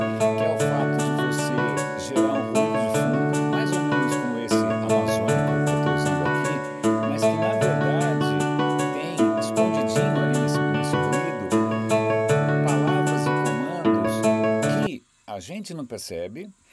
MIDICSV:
0, 0, Header, 1, 3, 480
1, 0, Start_track
1, 0, Key_signature, 2, "major"
1, 0, Tempo, 389864
1, 736, Time_signature, 12, 3, 24, 8
1, 18304, End_track
2, 0, Start_track
2, 0, Title_t, "Kora"
2, 0, Program_c, 0, 46
2, 0, Note_on_c, 0, 45, 70
2, 0, Note_on_c, 0, 66, 78
2, 0, Note_on_c, 0, 71, 69
2, 13, Note_on_c, 0, 73, 67
2, 247, Note_on_c, 0, 57, 74
2, 491, Note_off_c, 0, 73, 0
2, 496, Note_on_c, 0, 73, 63
2, 559, Note_off_c, 0, 71, 0
2, 738, Note_on_c, 0, 50, 82
2, 798, Note_off_c, 0, 45, 0
2, 843, Note_off_c, 0, 66, 0
2, 981, Note_on_c, 0, 66, 62
2, 1215, Note_on_c, 0, 62, 67
2, 1289, Note_off_c, 0, 73, 0
2, 1453, Note_off_c, 0, 66, 0
2, 1457, Note_on_c, 0, 66, 80
2, 1701, Note_off_c, 0, 62, 0
2, 1706, Note_on_c, 0, 62, 63
2, 1937, Note_off_c, 0, 66, 0
2, 1942, Note_on_c, 0, 66, 75
2, 1942, Note_on_c, 0, 71, 65
2, 2176, Note_on_c, 0, 73, 67
2, 2243, Note_off_c, 0, 50, 0
2, 2656, Note_on_c, 0, 45, 73
2, 2706, Note_off_c, 0, 57, 0
2, 2887, Note_off_c, 0, 73, 0
2, 2891, Note_on_c, 0, 73, 69
2, 2965, Note_off_c, 0, 62, 0
2, 3137, Note_on_c, 0, 57, 78
2, 3372, Note_off_c, 0, 73, 0
2, 3377, Note_on_c, 0, 73, 66
2, 3455, Note_off_c, 0, 71, 0
2, 3622, Note_on_c, 0, 50, 83
2, 3686, Note_off_c, 0, 45, 0
2, 3742, Note_off_c, 0, 66, 0
2, 3858, Note_on_c, 0, 66, 62
2, 4097, Note_on_c, 0, 62, 62
2, 4171, Note_off_c, 0, 73, 0
2, 4336, Note_off_c, 0, 66, 0
2, 4341, Note_on_c, 0, 66, 81
2, 4576, Note_off_c, 0, 62, 0
2, 4581, Note_on_c, 0, 62, 63
2, 4816, Note_off_c, 0, 66, 0
2, 4821, Note_on_c, 0, 66, 82
2, 4822, Note_on_c, 0, 71, 68
2, 5065, Note_on_c, 0, 73, 67
2, 5129, Note_off_c, 0, 50, 0
2, 5550, Note_on_c, 0, 45, 77
2, 5596, Note_off_c, 0, 57, 0
2, 5783, Note_off_c, 0, 73, 0
2, 5788, Note_on_c, 0, 73, 65
2, 5862, Note_off_c, 0, 62, 0
2, 6026, Note_on_c, 0, 57, 78
2, 6250, Note_off_c, 0, 73, 0
2, 6255, Note_on_c, 0, 73, 67
2, 6336, Note_off_c, 0, 71, 0
2, 6501, Note_on_c, 0, 50, 87
2, 6570, Note_off_c, 0, 45, 0
2, 6621, Note_off_c, 0, 66, 0
2, 6742, Note_on_c, 0, 66, 63
2, 6981, Note_on_c, 0, 62, 64
2, 7055, Note_off_c, 0, 73, 0
2, 7214, Note_off_c, 0, 66, 0
2, 7219, Note_on_c, 0, 66, 88
2, 7454, Note_off_c, 0, 62, 0
2, 7459, Note_on_c, 0, 62, 62
2, 7695, Note_off_c, 0, 66, 0
2, 7699, Note_on_c, 0, 71, 69
2, 7700, Note_on_c, 0, 66, 85
2, 7938, Note_on_c, 0, 73, 67
2, 8010, Note_off_c, 0, 50, 0
2, 8417, Note_on_c, 0, 45, 68
2, 8485, Note_off_c, 0, 57, 0
2, 8647, Note_off_c, 0, 73, 0
2, 8652, Note_on_c, 0, 73, 67
2, 8726, Note_off_c, 0, 62, 0
2, 8891, Note_on_c, 0, 57, 76
2, 9129, Note_off_c, 0, 73, 0
2, 9134, Note_on_c, 0, 73, 67
2, 9212, Note_off_c, 0, 71, 0
2, 9371, Note_on_c, 0, 50, 84
2, 9448, Note_off_c, 0, 45, 0
2, 9500, Note_off_c, 0, 66, 0
2, 9613, Note_on_c, 0, 66, 69
2, 9854, Note_on_c, 0, 62, 59
2, 9928, Note_off_c, 0, 73, 0
2, 10100, Note_off_c, 0, 66, 0
2, 10105, Note_on_c, 0, 66, 81
2, 10335, Note_off_c, 0, 62, 0
2, 10340, Note_on_c, 0, 62, 66
2, 10569, Note_off_c, 0, 66, 0
2, 10574, Note_on_c, 0, 66, 80
2, 10579, Note_on_c, 0, 71, 67
2, 10825, Note_on_c, 0, 73, 69
2, 10886, Note_off_c, 0, 50, 0
2, 11308, Note_on_c, 0, 45, 72
2, 11350, Note_off_c, 0, 57, 0
2, 11534, Note_off_c, 0, 73, 0
2, 11539, Note_on_c, 0, 73, 69
2, 11613, Note_off_c, 0, 62, 0
2, 11782, Note_on_c, 0, 57, 75
2, 12021, Note_off_c, 0, 73, 0
2, 12026, Note_on_c, 0, 73, 67
2, 12092, Note_off_c, 0, 71, 0
2, 12258, Note_on_c, 0, 50, 85
2, 12324, Note_off_c, 0, 45, 0
2, 12374, Note_off_c, 0, 66, 0
2, 12501, Note_on_c, 0, 66, 66
2, 12741, Note_on_c, 0, 62, 60
2, 12815, Note_off_c, 0, 73, 0
2, 12976, Note_off_c, 0, 66, 0
2, 12981, Note_on_c, 0, 66, 81
2, 13220, Note_off_c, 0, 62, 0
2, 13225, Note_on_c, 0, 62, 63
2, 13454, Note_off_c, 0, 66, 0
2, 13458, Note_on_c, 0, 71, 66
2, 13459, Note_on_c, 0, 66, 78
2, 13697, Note_on_c, 0, 73, 69
2, 13760, Note_off_c, 0, 50, 0
2, 14179, Note_on_c, 0, 45, 76
2, 14241, Note_off_c, 0, 57, 0
2, 14414, Note_off_c, 0, 73, 0
2, 14419, Note_on_c, 0, 73, 68
2, 14493, Note_off_c, 0, 62, 0
2, 14657, Note_on_c, 0, 57, 80
2, 14890, Note_off_c, 0, 73, 0
2, 14895, Note_on_c, 0, 73, 67
2, 14972, Note_off_c, 0, 71, 0
2, 15136, Note_on_c, 0, 50, 87
2, 15197, Note_off_c, 0, 45, 0
2, 15259, Note_off_c, 0, 66, 0
2, 15371, Note_on_c, 0, 66, 66
2, 15612, Note_on_c, 0, 62, 65
2, 15686, Note_off_c, 0, 73, 0
2, 15844, Note_off_c, 0, 66, 0
2, 15848, Note_on_c, 0, 66, 86
2, 16081, Note_off_c, 0, 62, 0
2, 16086, Note_on_c, 0, 62, 65
2, 16322, Note_off_c, 0, 66, 0
2, 16326, Note_on_c, 0, 66, 78
2, 16329, Note_on_c, 0, 71, 67
2, 16573, Note_on_c, 0, 73, 72
2, 16634, Note_off_c, 0, 50, 0
2, 17048, Note_on_c, 0, 45, 81
2, 17116, Note_off_c, 0, 57, 0
2, 17286, Note_off_c, 0, 73, 0
2, 17291, Note_on_c, 0, 73, 65
2, 17365, Note_off_c, 0, 62, 0
2, 17528, Note_on_c, 0, 57, 76
2, 17767, Note_off_c, 0, 73, 0
2, 17772, Note_on_c, 0, 73, 66
2, 17843, Note_off_c, 0, 71, 0
2, 18009, Note_on_c, 0, 50, 81
2, 18072, Note_off_c, 0, 45, 0
2, 18127, Note_off_c, 0, 66, 0
2, 18250, Note_on_c, 0, 66, 60
2, 18304, Note_off_c, 0, 50, 0
2, 18304, Note_off_c, 0, 57, 0
2, 18304, Note_off_c, 0, 66, 0
2, 18304, Note_off_c, 0, 73, 0
2, 18304, End_track
3, 0, Start_track
3, 0, Title_t, "Drums"
3, 254, Note_on_c, 9, 82, 69
3, 377, Note_off_c, 9, 82, 0
3, 733, Note_on_c, 9, 82, 73
3, 857, Note_off_c, 9, 82, 0
3, 1223, Note_on_c, 9, 82, 76
3, 1346, Note_off_c, 9, 82, 0
3, 1697, Note_on_c, 9, 82, 77
3, 1820, Note_off_c, 9, 82, 0
3, 2070, Note_on_c, 9, 82, 24
3, 2187, Note_off_c, 9, 82, 0
3, 2187, Note_on_c, 9, 82, 77
3, 2310, Note_off_c, 9, 82, 0
3, 2667, Note_on_c, 9, 82, 74
3, 2791, Note_off_c, 9, 82, 0
3, 3144, Note_on_c, 9, 82, 73
3, 3267, Note_off_c, 9, 82, 0
3, 3627, Note_on_c, 9, 82, 72
3, 3750, Note_off_c, 9, 82, 0
3, 4113, Note_on_c, 9, 82, 67
3, 4236, Note_off_c, 9, 82, 0
3, 4588, Note_on_c, 9, 82, 72
3, 4711, Note_off_c, 9, 82, 0
3, 4953, Note_on_c, 9, 82, 21
3, 5071, Note_off_c, 9, 82, 0
3, 5071, Note_on_c, 9, 82, 70
3, 5194, Note_off_c, 9, 82, 0
3, 5551, Note_on_c, 9, 82, 66
3, 5674, Note_off_c, 9, 82, 0
3, 6024, Note_on_c, 9, 82, 61
3, 6147, Note_off_c, 9, 82, 0
3, 6509, Note_on_c, 9, 82, 64
3, 6628, Note_off_c, 9, 82, 0
3, 6628, Note_on_c, 9, 82, 21
3, 6751, Note_off_c, 9, 82, 0
3, 6977, Note_on_c, 9, 82, 62
3, 7093, Note_off_c, 9, 82, 0
3, 7093, Note_on_c, 9, 82, 20
3, 7216, Note_off_c, 9, 82, 0
3, 7452, Note_on_c, 9, 82, 59
3, 7569, Note_off_c, 9, 82, 0
3, 7569, Note_on_c, 9, 82, 19
3, 7692, Note_off_c, 9, 82, 0
3, 7811, Note_on_c, 9, 82, 19
3, 7934, Note_off_c, 9, 82, 0
3, 7934, Note_on_c, 9, 82, 60
3, 8057, Note_off_c, 9, 82, 0
3, 8173, Note_on_c, 9, 82, 19
3, 8296, Note_off_c, 9, 82, 0
3, 8416, Note_on_c, 9, 82, 57
3, 8539, Note_off_c, 9, 82, 0
3, 8904, Note_on_c, 9, 82, 59
3, 9027, Note_off_c, 9, 82, 0
3, 9270, Note_on_c, 9, 82, 17
3, 9385, Note_off_c, 9, 82, 0
3, 9385, Note_on_c, 9, 82, 57
3, 9508, Note_off_c, 9, 82, 0
3, 9860, Note_on_c, 9, 82, 57
3, 9983, Note_off_c, 9, 82, 0
3, 10346, Note_on_c, 9, 82, 65
3, 10469, Note_off_c, 9, 82, 0
3, 10704, Note_on_c, 9, 82, 20
3, 10821, Note_off_c, 9, 82, 0
3, 10821, Note_on_c, 9, 82, 68
3, 10945, Note_off_c, 9, 82, 0
3, 11296, Note_on_c, 9, 82, 63
3, 11419, Note_off_c, 9, 82, 0
3, 11774, Note_on_c, 9, 82, 64
3, 11897, Note_off_c, 9, 82, 0
3, 12256, Note_on_c, 9, 82, 66
3, 12379, Note_off_c, 9, 82, 0
3, 12730, Note_on_c, 9, 82, 67
3, 12853, Note_off_c, 9, 82, 0
3, 13579, Note_on_c, 9, 82, 21
3, 13699, Note_off_c, 9, 82, 0
3, 13699, Note_on_c, 9, 82, 69
3, 13822, Note_off_c, 9, 82, 0
3, 14169, Note_on_c, 9, 82, 69
3, 14292, Note_off_c, 9, 82, 0
3, 14646, Note_on_c, 9, 82, 70
3, 14769, Note_off_c, 9, 82, 0
3, 15128, Note_on_c, 9, 82, 69
3, 15251, Note_off_c, 9, 82, 0
3, 15611, Note_on_c, 9, 82, 75
3, 15734, Note_off_c, 9, 82, 0
3, 16089, Note_on_c, 9, 82, 73
3, 16212, Note_off_c, 9, 82, 0
3, 16450, Note_on_c, 9, 82, 22
3, 16565, Note_off_c, 9, 82, 0
3, 16565, Note_on_c, 9, 82, 74
3, 16688, Note_off_c, 9, 82, 0
3, 17521, Note_on_c, 9, 82, 71
3, 17644, Note_off_c, 9, 82, 0
3, 18007, Note_on_c, 9, 82, 71
3, 18130, Note_off_c, 9, 82, 0
3, 18131, Note_on_c, 9, 82, 22
3, 18252, Note_off_c, 9, 82, 0
3, 18252, Note_on_c, 9, 82, 22
3, 18304, Note_off_c, 9, 82, 0
3, 18304, End_track
0, 0, End_of_file